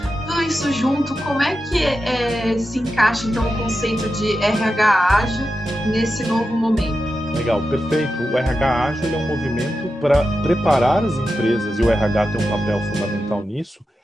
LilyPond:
<<
  \new Staff \with { instrumentName = "Lead electric guitar" } { \time 3/4 \key aes \major \tempo 4 = 107 ees''4 des''8 ees''8 g''8 aes''8 | bes''4 r2 | ees''2 g''4 | aes''4 aes''4. r8 |
ees''2 g''4 | aes''4 aes''4. r8 | ees''2 g''4 | aes''4 aes''4. r8 | }
  \new Staff \with { instrumentName = "Felt piano" } { \time 3/4 \key aes \major f''4 ees''4 ees''4 | f''4 des''4 des''4 | ees''4 c''4 c''4 | ees''4 c''4 c''4 |
ees''4 des''4 des''4 | ees''4 des''4 des''4 | ees''4 c''4 c''4 | ees''4 c''4 c''4 | }
  \new Staff \with { instrumentName = "String section" } { \time 3/4 \key aes \major << { bes'2.~ | bes'2. | c''2.~ | c''2. |
des''2.~ | des''2. | c''2.~ | c''2. | } \\ { <g ees'>2. | <f des'>2. | g2.~ | g2. |
ees'2.~ | ees'2. | aes'2.~ | aes'2. | } >> }
  \new Staff \with { instrumentName = "Clean electric guitar" } { \clef bass \time 3/4 \key aes \major g,8 g8 bes8 ees8 g8 ees'8 | bes,8 f8 bes8 bes,8 f8 des'8 | aes,8 g8 ees8 g8 ees8 c'8 | aes,8 g8 ees8 g8 ees8 c'8 |
ees8 bes8 ees8 bes8 ees8 des'8 | ees8 bes8 ees8 bes8 ees8 des'8 | aes8 c'8 aes8 c'8 aes8 ees'8 | aes8 c'8 aes8 c'8 aes8 ees'8 | }
  \new Staff \with { instrumentName = "Fingered electric bass" } { \clef bass \time 3/4 \key aes \major g,,2. | bes,,2. | aes,,2 r4 | aes,,2 r4 |
ees,2 r4 | ees,2 r4 | aes,,2 r4 | aes,,2 r4 | }
  \new DrumStaff \with { instrumentName = "Drums" } \drummode { \time 3/4 <hh bd>4 <hh sn>4 <hh sn>4 | <hh bd>4 <hh sn>4 \tuplet 3/2 { <hh sn>16 r16 r16 tommh16 r16 sn16 } | <cymc bd>4 <hh sn>4 <hh sn>4 | <hh bd>4 <hh sn>4 <hh sn>4 |
<hh bd>4 <hh sn>4 <hh sn>4 | <hh bd>4 <hh sn>4 <hh sn>4 | <hh bd>4 <hh sn>4 <hh sn>4 | <hh bd>4 <hh sn>4 <hh sn>4 | }
>>